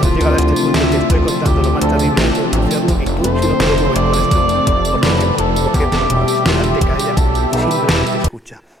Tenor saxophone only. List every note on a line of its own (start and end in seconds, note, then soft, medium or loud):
0.03 0.76 F4 loud
0.75 1.12 E4 medium
1.10 1.48 F4 medium
1.46 1.81 G4 loud
1.82 2.49 A4 medium
3.24 3.97 C5 loud
3.95 5.04 D5 loud
5.02 5.40 B4 loud
5.38 5.76 A4 loud
5.74 6.45 G4 loud
6.46 6.83 F4 medium
6.81 7.19 G4 medium
7.17 7.52 A4 loud
7.53 8.20 B4 loud